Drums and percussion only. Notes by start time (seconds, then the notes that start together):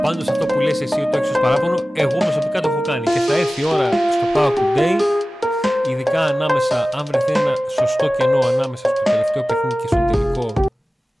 0.07 closed hi-hat
0.14 closed hi-hat
0.21 closed hi-hat
0.28 closed hi-hat
0.35 closed hi-hat
0.42 closed hi-hat
0.49 closed hi-hat
0.71 closed hi-hat
0.93 closed hi-hat
1.14 closed hi-hat
1.35 closed hi-hat
1.56 closed hi-hat
1.78 closed hi-hat
1.99 closed hi-hat
2.11 closed hi-hat
2.21 snare, closed hi-hat
2.42 closed hi-hat
2.64 closed hi-hat
2.85 closed hi-hat
3.07 closed hi-hat, crash
3.28 open hi-hat
3.49 closed hi-hat
3.57 closed hi-hat
3.64 closed hi-hat
3.71 closed hi-hat
3.78 closed hi-hat
3.85 closed hi-hat
3.92 snare, closed hi-hat
4.14 closed hi-hat
4.35 closed hi-hat
4.57 closed hi-hat
4.78 closed hi-hat
4.99 open hi-hat
5.21 closed hi-hat
5.42 closed hi-hat
5.64 snare, closed hi-hat
5.85 closed hi-hat
6.07 closed hi-hat
6.28 closed hi-hat
6.50 closed hi-hat
6.71 open hi-hat
6.92 closed hi-hat
6.99 closed hi-hat
7.07 closed hi-hat
7.14 closed hi-hat
7.21 closed hi-hat
7.28 closed hi-hat
7.35 snare, closed hi-hat
7.56 closed hi-hat
7.78 closed hi-hat
7.99 closed hi-hat
8.21 closed hi-hat
8.42 open hi-hat
8.64 closed hi-hat
8.85 closed hi-hat
8.96 closed hi-hat
9.07 snare, closed hi-hat
9.28 closed hi-hat
9.50 closed hi-hat
9.71 closed hi-hat
9.92 kick, closed hi-hat
10.14 kick, open hi-hat
10.35 closed hi-hat
10.42 closed hi-hat
10.49 closed hi-hat
10.56 kick, closed hi-hat
10.64 closed hi-hat